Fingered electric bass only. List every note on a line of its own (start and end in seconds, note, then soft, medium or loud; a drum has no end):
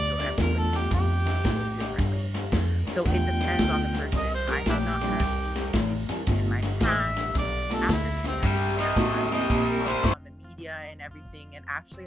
0.00 0.36 D2 medium
0.38 0.90 E2 medium
0.91 1.43 F2 medium
1.45 1.97 A2 medium
1.98 2.50 G2 medium
2.52 2.85 F2 medium
2.87 muted fingered electric bass stroke soft
3.05 3.58 E2 medium
3.59 4.11 D2 medium
4.13 4.65 C2 medium
4.66 5.19 A#1 medium
5.20 5.72 C2 medium
5.74 6.07 A1 medium
6.09 muted fingered electric bass stroke soft
6.27 6.80 G1 medium
6.81 7.33 A1 medium
7.35 7.87 B1 medium
7.89 8.41 D2 medium
8.43 8.95 G2 medium
8.97 9.48 A2 medium
9.50 10.02 A#2 medium
10.04 10.14 G2 medium